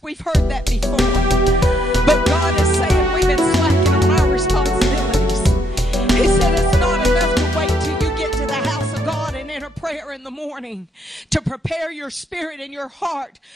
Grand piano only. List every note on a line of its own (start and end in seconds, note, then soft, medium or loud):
0.35 0.46 G3 medium
0.35 0.46 B3 medium
0.35 0.46 E4 medium
0.35 0.46 G4 medium
0.35 0.46 B4 medium
0.83 1.27 G3 medium
0.83 1.27 B3 medium
0.83 1.27 E4 medium
0.83 1.27 G4 medium
0.83 1.27 C#5 medium
1.30 1.58 G3 medium
1.30 1.59 B3 medium
1.30 1.58 E4 medium
1.30 1.59 G4 medium
1.30 1.58 B4 medium
1.62 1.74 G3 medium
1.62 1.74 B3 medium
1.62 1.74 E4 medium
1.62 1.74 G4 medium
1.62 1.74 C#5 medium
2.10 2.54 G3 medium
2.10 2.54 B3 medium
2.10 2.54 E4 medium
2.10 2.54 G4 medium
2.10 2.54 B4 loud
2.58 2.86 G3 medium
2.58 2.86 B3 medium
2.58 2.86 E4 medium
2.58 2.86 G4 medium
2.58 2.86 A4 medium
2.90 3.01 F#3 medium
2.90 3.01 A3 medium
2.90 3.01 C#4 medium
2.90 3.01 F#4 medium
2.90 3.01 A4 medium
3.38 3.82 F#3 medium
3.38 3.82 A3 medium
3.38 3.82 C#4 medium
3.38 3.82 F#4 medium
3.38 3.82 B4 medium
3.86 4.14 F#3 medium
3.86 4.14 A3 medium
3.86 4.14 C#4 medium
3.86 4.14 F#4 medium
3.86 4.14 A4 medium
4.18 4.29 F#3 medium
4.18 4.29 A3 medium
4.18 4.29 C#4 medium
4.18 4.29 F#4 medium
4.18 4.29 B4 loud
4.65 5.10 F#3 medium
4.65 5.10 A3 medium
4.65 5.10 C#4 medium
4.65 5.10 F#4 medium
4.65 5.10 A4 loud
5.13 5.42 F#3 medium
5.13 5.42 A3 medium
5.13 5.42 C#4 medium
5.13 5.42 F#4 medium
5.13 5.42 A4 loud
5.45 5.57 G3 medium
5.45 5.57 B3 medium
5.45 5.57 E4 medium
5.45 5.57 G4 medium
5.45 5.57 B4 medium
5.93 6.37 G3 medium
5.93 6.37 B3 medium
5.93 6.37 E4 medium
5.93 6.37 G4 medium
5.93 6.37 C#5 medium
6.41 6.69 G3 medium
6.41 6.69 B3 medium
6.41 6.69 E4 medium
6.41 6.69 G4 medium
6.41 6.69 B4 medium
6.73 6.84 G3 medium
6.73 6.84 B3 medium
6.73 6.84 E4 medium
6.73 6.84 G4 medium
6.73 6.84 C#5 loud
7.21 7.65 G3 medium
7.21 7.65 B3 medium
7.21 7.65 E4 medium
7.21 7.65 G4 medium
7.21 7.65 B4 loud
7.69 7.97 G3 medium
7.69 7.97 B3 medium
7.69 7.97 E4 medium
7.69 7.97 G4 medium
7.69 7.97 A4 loud
8.01 8.12 A2 medium
8.01 8.12 E3 medium
8.01 8.12 A3 medium
8.01 8.12 D4 medium
8.01 8.12 E4 medium
8.01 8.12 A4 medium
8.49 8.93 A2 medium
8.49 8.93 E3 medium
8.49 8.93 A3 medium
8.49 8.93 D4 medium
8.49 8.93 E4 medium
8.49 8.93 B4 medium
8.96 9.25 A2 medium
8.96 9.25 E3 medium
8.96 9.25 A3 medium
8.96 9.25 D4 medium
8.96 9.24 E4 medium
8.96 9.25 A4 medium
9.28 9.39 A2 medium
9.28 9.39 E3 medium
9.28 9.39 A3 medium
9.28 9.39 D4 medium
9.28 9.39 E4 medium
9.28 9.39 B4 loud
9.76 9.87 A2 medium
9.76 9.87 E3 medium
9.76 9.87 A3 medium
9.76 9.87 D4 medium
9.76 9.87 E4 medium
9.76 9.87 G4 medium
9.92 10.36 A2 medium
9.92 10.36 E3 medium
9.92 10.36 A3 medium
9.92 10.36 D4 medium
9.92 10.36 E4 medium
9.92 10.36 A4 medium
10.40 10.51 A2 medium
10.40 10.51 E3 medium
10.40 10.51 A3 medium
10.40 10.51 D4 medium
10.40 10.51 E4 medium
10.40 10.51 B4 medium